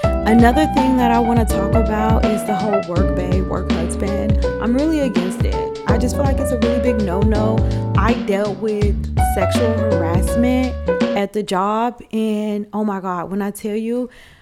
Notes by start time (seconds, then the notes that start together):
0.03 C#2 G3 B3 E4 E5, kick, closed hi-hat, maracas
0.26 F#5, maracas
0.39 kick, closed hi-hat, maracas
0.53 G5
0.63 B1, maracas
0.77 A5, snare, closed hi-hat, maracas
0.99 G5, high conga, maracas
1.13 closed hi-hat, high conga, low conga, maracas
1.25 F#5
1.35 C#2, kick, high conga, maracas
1.49 C2 E3 A3 A#3 D4 D5, closed hi-hat, maracas
1.72 E5, kick, maracas
1.85 closed hi-hat, maracas
1.98 F#5
2.09 kick, high conga, maracas
2.23 E5, snare, closed hi-hat, maracas
2.45 F#5, maracas
2.60 closed hi-hat, high conga, low conga, maracas
2.68 D#5
2.73 E5
2.83 closed hi-hat, maracas
2.96 B1 C#3 D3 A3 D5, kick, closed hi-hat, maracas
3.19 maracas
3.32 kick, closed hi-hat, maracas
3.56 D2, maracas
3.70 snare, closed hi-hat, maracas
3.92 maracas
4.06 C#5, closed hi-hat, low conga, maracas
4.29 B1, kick, maracas
4.42 B4, closed hi-hat, maracas
4.66 maracas
4.78 closed hi-hat, maracas
5.02 high conga, maracas
5.15 snare, closed hi-hat, maracas
5.38 kick, maracas
5.52 A4, closed hi-hat, low conga, maracas
5.75 closed hi-hat, maracas
5.88 E2 F#3 G3 D4 B4, kick, closed hi-hat, maracas
6.12 C#5, maracas
6.24 kick, closed hi-hat, maracas
6.39 D5
6.49 D2, maracas
6.62 C#5, snare, closed hi-hat, maracas
6.85 B4, maracas
6.99 closed hi-hat, low conga, maracas
7.12 A4
7.21 E2, kick, maracas
7.34 A2 G3 B3 C#4, closed hi-hat, maracas
7.58 kick, maracas
7.71 closed hi-hat, maracas
7.95 kick, high conga, maracas
8.08 snare, closed hi-hat, maracas
8.31 maracas
8.45 closed hi-hat, low conga, maracas
8.68 closed hi-hat, maracas
8.81 D2, kick, closed hi-hat, maracas
9.04 maracas
9.17 F#5, kick, closed hi-hat, maracas
9.41 F#2 E5, maracas
9.55 D5, snare, closed hi-hat, maracas
9.77 C#5, maracas
9.91 E3 F#3 C#4 B4, closed hi-hat, low conga, maracas
10.13 D2, kick, maracas
10.27 C#5, closed hi-hat, maracas
10.50 maracas
10.63 closed hi-hat, maracas
10.86 B4, high conga, maracas
11.00 C#5, snare, closed hi-hat, maracas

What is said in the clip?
Another thing that I want to talk about is the whole work bae, work husband. I'm really against it. I just feel like it's a really big no no. I dealt with sexual harassment at the job, and oh my God, when I tell you,